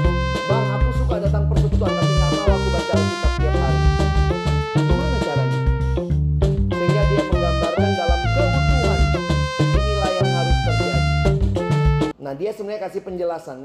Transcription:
<<
  \new Staff \with { instrumentName = "Trumpet" } { \time 4/4 \key c \dorian \tempo 4 = 99 c''4.~ c''16 r4 r16 d''4 | bes'8. f'8. g'4. a'8. bes'16~ | bes'4.~ bes'16 r4 r16 c''4 | ees''8. g''8. f''4. c''4 |
ees''8. g''8. f''4 r8 a'4 | }
  \new Staff \with { instrumentName = "Clean electric guitar" } { \clef bass \time 4/4 \key c \dorian f8 r16 g8 r8 f8 r8. f8 r16 ees16 | g8 r16 g8 r8 f8 r16 g8 f8 r16 ees16 | f8 r4 r16 f8 r16 g8 f8 r16 ees16 | f8 r16 g8 r8 f8 r16 g8 f8 r16 ees16 |
r8. g8 r8 f8 r16 g8 f8 r16 ees16 | }
  \new Staff \with { instrumentName = "Fingered electric bass" } { \clef bass \time 4/4 \key c \dorian c,8 r16 c8. c,16 r16 d,8 d16 g,16 r16 d8 r16 | c,8 r16 g,16 r8 c,8 d,8 d,16 d,16 r16 d,16 r16 d16 | c,8 r16 c8. c,16 r16 d,8 d16 g,16 r16 d8 r16 | c,8 r16 g,16 r8 a,,8 d,8 d,16 d,16 r16 d,16 r16 d16 |
c,8 r16 c8. a,,16 r16 d,8 d16 g,16 r16 d8 r16 | }
  \new DrumStaff \with { instrumentName = "Drums" } \drummode { \time 4/4 <hh bd>16 hh16 <hh sn>16 sn16 hh16 <hh bd>16 hho8 hh8 <hh bd sn>16 <bd sn>16 hh16 <hh sn>16 <hh bd>16 <hh sn>16 | <hh bd>16 hh16 <hh sn>16 sn16 hh16 bd16 hho16 <hh sn>16 hh16 <hh bd>16 <hh sn>16 <hh bd sn>16 hh16 sn16 hh16 <hh sn>16 | <hh bd>16 hh16 <hh sn>8 <hh sn>16 <hh bd>16 hho8 hh8 <hh bd sn>16 bd16 hh16 <hh sn>16 <hh bd>16 <hh sn>16 | <hh bd>16 hh16 <hh sn>16 sn16 hh16 bd16 hho16 <hh sn>16 hh16 <hh bd sn>16 <hh sn>16 <hh bd sn>16 hh16 sn16 hh16 <hh sn>16 |
<hh bd>16 hh16 <hh sn>8 hh16 <hh bd>16 hho16 sn16 hh8 <hh bd sn>16 <bd sn>16 <hh sn>16 <hh sn>16 <hh bd>16 <hh sn>16 | }
>>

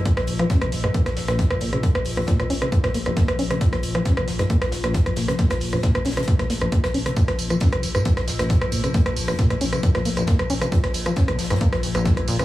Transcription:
<<
  \new Staff \with { instrumentName = "Synth drone" } { \clef bass \time 4/4 \key bes \minor \tempo 4 = 135 <bes, f>1~ | <bes, f>1~ | <bes, f>1~ | <bes, f>1 |
<bes, f>1~ | <bes, f>1~ | <bes, f>1 | }
  \new Staff \with { instrumentName = "Acid bass" } { \clef bass \time 4/4 \key bes \minor bes,16 r8 f16 des'16 bes,16 r16 aes,16 bes16 r8 bes,,8 bes,16 bes,16 des16 | bes16 r8 bes,,16 bes,16 bes,16 des'16 des16 bes,16 bes,16 bes16 bes,,16 bes16 r16 des'16 des16 | bes,16 r8 f16 des'16 bes,16 r16 aes,16 bes16 r8 bes,,8 bes,16 bes,16 des16 | bes16 r8 bes,,16 bes,16 bes,16 des'16 des16 bes,16 bes,16 bes16 bes,,16 bes16 r16 des'16 des16 |
bes,16 r8 f16 des'16 bes,16 r16 aes,16 bes16 r8 bes,,8 bes,16 bes,16 des16 | bes16 r8 bes,,16 bes,16 bes,16 des'16 des16 bes,16 bes,16 bes16 bes,,16 bes16 r16 des'16 des16 | bes,16 r8 f16 des'16 bes,16 r16 aes,16 bes16 r8 bes,,8 bes,16 bes,16 des16 | }
  \new Staff \with { instrumentName = "Sub bass" } { \clef bass \time 4/4 \key bes \minor r16 bes,,16 bes,,16 r8 bes,,16 bes,,16 r8 bes,,16 bes,,16 r8 bes,,16 bes,,16 r16 | r16 bes,,16 bes,,16 r8 bes,,16 bes,,16 r8 bes,,16 bes,,16 r8 bes,,16 bes,,16 r16 | r16 bes,,16 bes,,16 r8 bes,,16 bes,,16 r8 bes,,16 bes,,16 r8 bes,,16 bes,,16 r16 | r16 bes,,16 bes,,16 r8 bes,,16 bes,,16 r8 bes,,16 bes,,16 r8 bes,,16 bes,,16 r16 |
r16 bes,,16 bes,,16 r8 bes,,16 bes,,16 r8 bes,,16 bes,,16 r8 bes,,16 bes,,16 r16 | r16 bes,,16 bes,,16 r8 bes,,16 bes,,16 r8 bes,,16 bes,,16 r8 bes,,16 bes,,16 r16 | r16 bes,,16 bes,,16 r8 bes,,16 bes,,16 r8 bes,,16 bes,,16 r8 bes,,16 bes,,16 r16 | }
  \new DrumStaff \with { instrumentName = "Drums" } \drummode { \time 4/4 <hh bd>16 <hh ss sn>16 <hh hho>16 <hh ss>16 <hh bd sn>16 <hh ss>16 <hh hho>16 <hh ss>16 <hh bd>16 <hh ss sn>16 <hh hho sn>16 <hh ss sn>16 <hh bd sn>16 <hh ss>16 <hh hho>16 <hh ss>16 | <hh bd>16 <hh ss>16 hho16 <hh ss>16 <hh bd sn>16 <hh ss>16 <hh hho>16 <hh ss>16 <hh bd>16 <hh ss sn>16 <hh hho sn>16 <hh ss>16 <hh bd sn>16 <hh ss>16 <hh hho>16 <hh ss>16 | <hh bd>16 <hh ss sn>16 <hh hho>16 <hh ss>16 <hh bd sn>16 <hh ss>16 <hh hho sn>16 <hh ss sn>16 <hh bd>16 <hh ss sn>16 <hh hho sn>16 <hh ss sn>16 <hh bd sn>16 <hh ss>16 <hh hho sn>16 <hh ss sn>16 | <hh bd sn>16 <hh ss sn>16 hho16 <hh ss>16 <hh bd sn>16 <hh ss>16 <hh hho sn>32 <hh sn>32 <hh ss sn>32 <hh sn>32 <hh bd>16 <hh ss sn>16 <hh hho sn>16 <hh ss>16 <hh bd>16 <hh ss sn>16 hho16 <hh ss>16 |
<hh bd tamb>16 <hh ss sn>16 <hh hho tamb>16 <hh ss tamb>16 <hh bd sn tamb>16 <hh ss>16 <hh hho tamb>16 <hh ss tamb>16 <hh bd tamb>16 <hh ss sn>16 <hh hho sn tamb>16 <hh ss sn tamb>16 <hh bd sn tamb>16 <hh ss>16 <hh hho tamb>16 <hh ss tamb>16 | <hh bd tamb>16 <hh ss>16 <hho tamb>16 <hh ss tamb>16 <hh bd sn tamb>16 <hh ss>16 <hh hho tamb>16 <hh ss tamb>16 <hh bd tamb>16 <hh ss sn>16 <hh hho sn tamb>16 <hh ss tamb>16 <hh bd sn tamb>16 <hh ss>16 <hh hho tamb>16 <hh ss tamb>16 | <hh bd tamb>16 <hh ss sn>16 <hh hho tamb>16 <hh ss tamb>16 <hh bd sn tamb>16 <hh ss>16 <hh hho sn tamb>32 <hh sn>32 <hh ss sn tamb>32 <hh sn>32 <hh bd tamb>16 <hh ss sn>16 <hh hho tamb>16 <hh ss sn tamb>16 <hh bd sn tamb>16 <hh ss>16 <hh hho tamb>16 <hh ss tamb>16 | }
>>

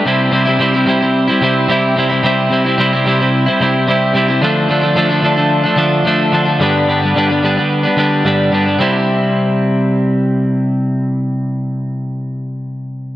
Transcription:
\new Staff \with { instrumentName = "Clean electric guitar" } { \time 4/4 \key c \major \tempo 4 = 110 <c g c' e'>8 <c g c' e'>16 <g c' e'>16 <c g c' e'>16 <g c' e'>16 <c g c' e'>16 <g c' e'>8 <g c' e'>16 <c g c' e'>8 <c g c' e'>8 <c g c' e'>16 <g c' e'>16 | <c g c' e'>8 <c g c' e'>16 <g c' e'>16 <c g c' e'>16 <g c' e'>16 <c g c' e'>16 <g c' e'>8 <g c' e'>16 <c g c' e'>8 <c g c' e'>8 <c g c' e'>16 <g c' e'>16 | <d f a d'>8 <d f a d'>16 <f a d'>16 <d f a d'>16 <f a d'>16 <d f a d'>16 <f a d'>8 <f a d'>16 <d f a d'>8 <d f a d'>8 <d f a d'>16 <f a d'>16 | <g, d g b d'>8 <d g b d'>16 <g b d'>16 <g, d g b d'>16 <g b d'>16 <d g b d'>16 <g b d'>8 <g b d'>16 <d g b d'>8 <g, d g b d'>8 <d g b d'>16 <g b d'>16 |
<c g c' e'>1~ | <c g c' e'>1 | }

